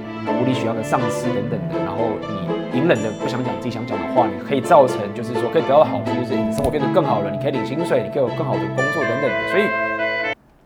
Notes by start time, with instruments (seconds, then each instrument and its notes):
Already playing: harp A4
0.03 double bass section A1, harp A2, cello section E4
0.27 harp C4, cello section D4, viola section E4, violin section A4 C5
0.51 cello section C4, harp E4 A4, viola section E4, violin section A4 C5
0.75 double bass section D2, harp D3, cello section D4
0.99 harp B3, viola section F4, violin section B4 D5
1.23 cello section B3, viola section F4, harp F4 B4, violin section B4 D5
1.48 double bass section E2, cello section E3, harp E3
1.55 cello section F3
1.62 cello section E3
1.72 viola section E4, harp E4, violin section A4 C5
1.97 harp E4 C5, viola section E4, violin section A4 C5
2.21 double bass section E2, harp E3, violin section D5
2.35 cello section F3
2.46 cello section G#3, harp E4, viola section E4, violin section G#4 C5
2.60 cello section A3
2.70 cello section B3, harp E4 B4, viola section E4, violin section G#4 B4
2.84 cello section C4
2.95 double bass section A1, harp A2, cello section D4, triangle
3.19 harp A3, cello section C4, viola section E4, violin section A4 C5
3.43 cello section B3, viola section E4, violin section A4 C5, harp C5
3.68 double bass section E1, cello section C4, harp A4
3.92 viola section E4, violin section A4 C5, harp E5
4.15 cello section B3, viola section E4, harp A4, violin section A4 C5
4.40 double bass section A1, harp A2, cello section A3
4.63 harp A3, viola section F4, violin section A4 D5
4.87 cello section G3, viola section F4, violin section A4 D5, harp D5
5.11 double bass section A1, cello section A3, harp A4
5.34 viola section F4, violin section A4 D5, harp F5
5.58 viola section F4, harp A4, violin section A4 D5
5.82 double bass section A1, harp A2, cello section C4
6.06 harp A3, cello section B3, viola section E4, violin section A4 E5
6.29 cello section A3, harp E4 E5, viola section E4, violin section A4 E5
6.54 double bass section D2, harp D3, cello section B3
6.78 harp G#3, cello section A3, viola section E4, violin section G#4 E5
7.03 cello section G#3, viola section E4, harp E4 E5, violin section G#4 E5
7.28 double bass section C2, harp C3, cello section A3
7.53 harp A3, viola section E4, violin section A4 E5
7.78 viola section E4, violin section A4 E5, harp E5
8.04 double bass section C2, harp A4
8.27 viola section E4, violin section A4 E5, harp E5
8.53 viola section E4, violin section A4 E5
8.78 bassoon A2, harp A2, clarinet E4, oboe D5, flute E5, triangle
9.02 harp A3, oboe C5
9.27 oboe B4, harp E5
9.51 harp A4, oboe C5
9.75 harp E5
9.99 harp E4, oboe B4
10.22 harp A2, clarinet D4, oboe A4, flute F5